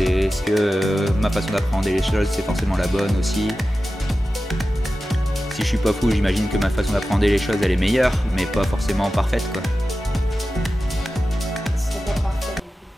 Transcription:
Already playing: sub bass E1, synth stab D3 A3 F#4, ambient pad A3 F#4 D5, string section D4 A4 E5 F#5, soft synth lead E5
0.06 kick, closed hi-hat, swell, shaker
0.22 closed hi-hat, shaker
0.32 sub bass E1, soft synth lead B4, closed hi-hat, open hi-hat, shaker
0.46 soft synth lead D5, finger snap, snare, closed hi-hat, shaker
0.56 finger snap, snare, closed hi-hat, shaker
0.72 closed hi-hat, shaker
0.82 synth stab D3 A3 F#4, soft synth lead C#5, finger snap, open hi-hat, shaker
0.97 closed hi-hat, shaker
1.07 synth stab E3 A3 F#4, ambient pad A3 F#4 E5, string section C#4, kick, closed hi-hat, shaker
1.22 closed hi-hat, shaker
1.32 snare, closed hi-hat, open hi-hat, shaker
1.47 finger snap, snare, shaker
1.58 soft synth lead B4, finger snap, kick, snare, closed hi-hat, shaker
1.73 closed hi-hat, shaker
1.83 soft synth lead A4, closed hi-hat, open hi-hat, shaker
1.98 sub bass F#1, closed hi-hat, shaker
2.08 kick, closed hi-hat, shaker
2.23 snare, shaker
2.33 closed hi-hat, open hi-hat, shaker
2.48 sub bass F#1, synth stab E3 A3 F#4, shaker
2.58 synth stab A3, finger snap, kick, snare, closed hi-hat, shaker
2.74 snare, closed hi-hat, shaker
2.83 sub bass A1, open hi-hat, shaker
2.99 finger snap, shaker
3.09 synth stab E3 A3 F#4, kick, closed hi-hat, shaker
3.24 snare, closed hi-hat, shaker
3.34 closed hi-hat, open hi-hat, shaker
3.49 finger snap, closed hi-hat, shaker
3.59 finger snap, kick, snare, closed hi-hat, shaker
3.75 closed hi-hat, shaker
3.84 closed hi-hat, open hi-hat, shaker
4.00 sub bass F#1, snare, closed hi-hat, shaker
4.09 kick, closed hi-hat, shaker
4.25 shaker
4.35 soft synth lead B4, closed hi-hat, open hi-hat, shaker
4.50 sub bass F#1, synth stab E3 A3 F#4, soft synth lead A4, finger snap, snare, shaker
4.60 synth stab D3 A3 F#4, finger snap, kick, snare, closed hi-hat, shaker
4.76 closed hi-hat, shaker
4.85 sub bass E1, ambient pad A3 D4, string section D4, soft synth lead C#5, finger snap, closed hi-hat, open hi-hat, shaker
5.01 snare, closed hi-hat, shaker
5.10 synth stab D3 A3 F#4, kick, closed hi-hat, shaker
5.26 closed hi-hat, shaker
5.36 snare, closed hi-hat, open hi-hat, shaker
5.51 finger snap, snare, shaker
5.61 soft synth lead B4, finger snap, kick, snare, closed hi-hat, shaker
5.76 closed hi-hat, shaker
5.86 soft synth lead A4, closed hi-hat, open hi-hat, shaker
6.01 sub bass E1, closed hi-hat, shaker
6.10 kick, closed hi-hat, shaker
6.27 snare, shaker
6.36 closed hi-hat, open hi-hat, shaker
6.52 sub bass E1, synth stab D3 A3 F#4, shaker
6.61 synth stab D3, finger snap, kick, snare, closed hi-hat, shaker
6.77 snare, closed hi-hat, shaker
6.86 sub bass A1, open hi-hat, shaker
7.02 finger snap, shaker
7.12 synth stab D3 A3 F#4, kick, closed hi-hat, shaker
7.27 snare, closed hi-hat, shaker
7.38 closed hi-hat, open hi-hat, shaker
7.53 finger snap, closed hi-hat, shaker
7.62 finger snap, kick, snare, closed hi-hat, shaker
7.78 closed hi-hat, shaker
7.88 closed hi-hat, open hi-hat, shaker
8.03 sub bass E1, snare, closed hi-hat, shaker
8.13 kick, closed hi-hat, shaker
8.29 shaker
8.38 soft synth lead B4, closed hi-hat, open hi-hat, shaker
8.53 sub bass E1, synth stab D3 A3 F#4, soft synth lead D5, finger snap, snare, shaker
8.63 synth stab D3 A3 F#4, finger snap, kick, snare, closed hi-hat, shaker
8.79 closed hi-hat, shaker
8.88 sub bass A1, soft synth lead C#5, finger snap, closed hi-hat, open hi-hat, shaker
9.04 snare, closed hi-hat, shaker
9.14 synth stab E3 A3 F#4, string section C#4, ambient pad E5, kick, closed hi-hat, shaker
9.29 closed hi-hat, shaker
9.39 string section E5, snare, closed hi-hat, open hi-hat, shaker
9.54 finger snap, snare, shaker
9.64 soft synth lead B4, finger snap, kick, snare, closed hi-hat, shaker
9.79 closed hi-hat, shaker
9.89 soft synth lead A4, closed hi-hat, open hi-hat, shaker
10.05 sub bass F#1, closed hi-hat, shaker
10.15 kick, closed hi-hat, shaker
10.30 snare, shaker
10.40 closed hi-hat, open hi-hat, shaker
10.55 sub bass F#1, synth stab E3 A3 F#4, shaker
10.65 finger snap, kick, snare, closed hi-hat, shaker
10.81 snare, closed hi-hat, shaker
10.90 sub bass A1, open hi-hat, shaker
11.06 finger snap, shaker
11.15 synth stab E3 A3 F#4, kick, closed hi-hat, shaker
11.31 snare, closed hi-hat, shaker
11.41 closed hi-hat, open hi-hat, shaker
11.56 finger snap, closed hi-hat, shaker
11.66 finger snap, kick, snare, closed hi-hat, shaker
11.81 closed hi-hat, shaker
11.91 closed hi-hat, open hi-hat, shaker
12.07 sub bass F#1, snare, closed hi-hat, shaker
12.16 kick, closed hi-hat, shaker
12.31 shaker
12.41 soft synth lead C#5, closed hi-hat, open hi-hat, shaker

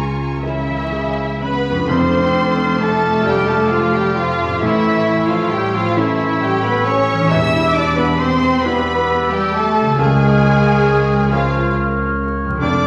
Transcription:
Already playing: cello section C#2, double bass section C#2, grand piano C#2 C#4 G#4, harp C#3 C#4, viola section F4, clarinet F4, violin section G#5 A#5 C#6
0.42 french horn section C#3, cello section E3, violin section E4 E5, harp G#4, grand piano A#4, viola section E5
0.92 grand piano G#4
1.42 french horn section B3, cello section B3, harp C#4, grand piano C#4, violin section B4 B5, viola section B4
1.70 harp F2
1.75 harp D4
1.80 harp F4
1.84 grand piano F1, harp A4, violin section C6
1.88 double bass section F1, grand piano F2, french horn section C4, cello section C4, clarinet A4, viola section C5, violin section C5, oboe D5, flute F6
2.79 french horn section A3, cello section A3, violin section A4 A5, viola section A4
3.25 french horn section G3, cello section G3, grand piano D4 F4 A4, viola section G4, violin section G4 G5
3.47 french horn section A3, cello section A3, viola section A4, violin section A4 A5
3.70 cello section F3, french horn section F3, viola section F4, violin section F4 F5
3.92 french horn section G3, cello section G3, viola section G4, violin section G4 G5
4.15 french horn section F3, cello section F3, viola section F4, violin section F4 F5
4.44 harp A2
4.49 harp C#4
4.53 harp E4
4.58 french horn section E3, viola section E4, harp A4, clarinet A4, violin section E5, flute E6
4.62 grand piano A1 A2, double bass section A1, cello section E3, violin section E4, oboe C#5
5.28 french horn section F3, cello section F3, violin section F4 F5, viola section F4
5.50 french horn section G3, cello section G3, violin section G4 G5, viola section G4
5.73 french horn section F3, cello section F3, violin section F4 F5, viola section F4
5.96 french horn section E3, cello section E3, grand piano C#4 E4 A4, violin section E4 E5, viola section E4, clarinet A4, oboe C#5, flute E6
6.42 french horn section G3, cello section G3, viola section G4, violin section G4 G5
6.62 french horn section B3, cello section B3, violin section B4 B5, viola section B4
6.86 french horn section C#4, cello section C#4, violin section C#5 C#6, viola section C#5
7.13 harp E3
7.17 harp D4
7.21 harp E4
7.26 grand piano E1 E2, harp G4, violin section E5, flute E6
7.31 double bass section E2, french horn section E4, cello section E4, clarinet G4, oboe D5, viola section E5, violin section E6
7.73 french horn section D4, cello section D4, violin section D5 D6, viola section D5
7.97 cello section B3, french horn section B3, violin section B4 B5, viola section B4
8.18 french horn section C4, cello section C4, violin section C5 C6, viola section C5
8.63 cello section B3, french horn section B3, grand piano D4 E4 G4, clarinet G4, violin section B4 B5, viola section B4, oboe D5, flute E6
9.30 cello section G3, french horn section G3, violin section G4 G5, viola section G4
9.52 cello section A3, french horn section A3, viola section A4, violin section A4 A5
9.81 harp C#3
9.85 harp C#4
9.90 harp F4
9.94 viola section G#4, harp A#4, clarinet A#4, violin section G#5
9.98 double bass section C#2, grand piano C#2 C#3, cello section G#3, french horn section G#3, violin section G#4, oboe C#5, flute F6
11.30 french horn section F3, cello section F3, grand piano C#4 F4 A#4, viola section F4, violin section F4 F5, clarinet A#4, oboe C#5, flute F6
12.44 harp F2
12.48 harp C3
12.53 harp F4
12.57 harp A4, oboe D5, flute F6
12.62 grand piano F1 F2, double bass section F2, french horn section D4, cello section D4, clarinet A4, viola section D5, violin section D5 D6

